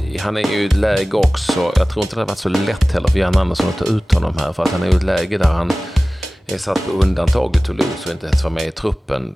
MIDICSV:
0, 0, Header, 1, 2, 480
1, 0, Start_track
1, 0, Tempo, 525394
1, 1848, Time_signature, 4, 2, 24, 8
1, 7909, End_track
2, 0, Start_track
2, 0, Title_t, "Drums"
2, 167, Note_on_c, 9, 42, 61
2, 258, Note_off_c, 9, 42, 0
2, 402, Note_on_c, 9, 38, 85
2, 403, Note_on_c, 9, 42, 72
2, 494, Note_off_c, 9, 38, 0
2, 494, Note_off_c, 9, 42, 0
2, 644, Note_on_c, 9, 42, 66
2, 650, Note_on_c, 9, 36, 81
2, 736, Note_off_c, 9, 42, 0
2, 742, Note_off_c, 9, 36, 0
2, 885, Note_on_c, 9, 42, 75
2, 976, Note_off_c, 9, 42, 0
2, 1123, Note_on_c, 9, 42, 65
2, 1128, Note_on_c, 9, 36, 80
2, 1214, Note_off_c, 9, 42, 0
2, 1219, Note_off_c, 9, 36, 0
2, 1362, Note_on_c, 9, 38, 85
2, 1363, Note_on_c, 9, 42, 73
2, 1453, Note_off_c, 9, 38, 0
2, 1454, Note_off_c, 9, 42, 0
2, 1600, Note_on_c, 9, 42, 65
2, 1609, Note_on_c, 9, 36, 78
2, 1692, Note_off_c, 9, 42, 0
2, 1700, Note_off_c, 9, 36, 0
2, 1846, Note_on_c, 9, 42, 72
2, 1937, Note_off_c, 9, 42, 0
2, 2087, Note_on_c, 9, 42, 57
2, 2178, Note_off_c, 9, 42, 0
2, 2325, Note_on_c, 9, 38, 84
2, 2325, Note_on_c, 9, 42, 75
2, 2416, Note_off_c, 9, 38, 0
2, 2417, Note_off_c, 9, 42, 0
2, 2567, Note_on_c, 9, 42, 63
2, 2573, Note_on_c, 9, 36, 78
2, 2659, Note_off_c, 9, 42, 0
2, 2665, Note_off_c, 9, 36, 0
2, 2808, Note_on_c, 9, 42, 70
2, 2809, Note_on_c, 9, 36, 72
2, 2899, Note_off_c, 9, 42, 0
2, 2900, Note_off_c, 9, 36, 0
2, 3044, Note_on_c, 9, 42, 67
2, 3050, Note_on_c, 9, 36, 68
2, 3136, Note_off_c, 9, 42, 0
2, 3141, Note_off_c, 9, 36, 0
2, 3285, Note_on_c, 9, 38, 104
2, 3285, Note_on_c, 9, 42, 83
2, 3376, Note_off_c, 9, 38, 0
2, 3377, Note_off_c, 9, 42, 0
2, 3524, Note_on_c, 9, 42, 72
2, 3615, Note_off_c, 9, 42, 0
2, 3768, Note_on_c, 9, 42, 81
2, 3769, Note_on_c, 9, 36, 88
2, 3860, Note_off_c, 9, 42, 0
2, 3861, Note_off_c, 9, 36, 0
2, 4007, Note_on_c, 9, 42, 70
2, 4098, Note_off_c, 9, 42, 0
2, 4253, Note_on_c, 9, 38, 84
2, 4254, Note_on_c, 9, 42, 74
2, 4344, Note_off_c, 9, 38, 0
2, 4345, Note_off_c, 9, 42, 0
2, 4492, Note_on_c, 9, 36, 72
2, 4492, Note_on_c, 9, 42, 62
2, 4583, Note_off_c, 9, 42, 0
2, 4584, Note_off_c, 9, 36, 0
2, 4727, Note_on_c, 9, 42, 79
2, 4818, Note_off_c, 9, 42, 0
2, 4964, Note_on_c, 9, 42, 57
2, 4968, Note_on_c, 9, 36, 73
2, 5056, Note_off_c, 9, 42, 0
2, 5060, Note_off_c, 9, 36, 0
2, 5208, Note_on_c, 9, 38, 97
2, 5209, Note_on_c, 9, 42, 68
2, 5300, Note_off_c, 9, 38, 0
2, 5300, Note_off_c, 9, 42, 0
2, 5448, Note_on_c, 9, 42, 70
2, 5449, Note_on_c, 9, 36, 69
2, 5539, Note_off_c, 9, 42, 0
2, 5540, Note_off_c, 9, 36, 0
2, 5691, Note_on_c, 9, 42, 82
2, 5783, Note_off_c, 9, 42, 0
2, 5929, Note_on_c, 9, 42, 63
2, 6021, Note_off_c, 9, 42, 0
2, 6173, Note_on_c, 9, 38, 83
2, 6174, Note_on_c, 9, 42, 85
2, 6265, Note_off_c, 9, 38, 0
2, 6266, Note_off_c, 9, 42, 0
2, 6410, Note_on_c, 9, 36, 75
2, 6410, Note_on_c, 9, 42, 64
2, 6501, Note_off_c, 9, 36, 0
2, 6501, Note_off_c, 9, 42, 0
2, 6646, Note_on_c, 9, 36, 68
2, 6650, Note_on_c, 9, 42, 81
2, 6738, Note_off_c, 9, 36, 0
2, 6741, Note_off_c, 9, 42, 0
2, 6888, Note_on_c, 9, 36, 75
2, 6891, Note_on_c, 9, 42, 59
2, 6980, Note_off_c, 9, 36, 0
2, 6982, Note_off_c, 9, 42, 0
2, 7133, Note_on_c, 9, 38, 91
2, 7134, Note_on_c, 9, 42, 69
2, 7225, Note_off_c, 9, 38, 0
2, 7225, Note_off_c, 9, 42, 0
2, 7367, Note_on_c, 9, 42, 70
2, 7458, Note_off_c, 9, 42, 0
2, 7607, Note_on_c, 9, 36, 97
2, 7609, Note_on_c, 9, 42, 74
2, 7699, Note_off_c, 9, 36, 0
2, 7700, Note_off_c, 9, 42, 0
2, 7850, Note_on_c, 9, 42, 68
2, 7909, Note_off_c, 9, 42, 0
2, 7909, End_track
0, 0, End_of_file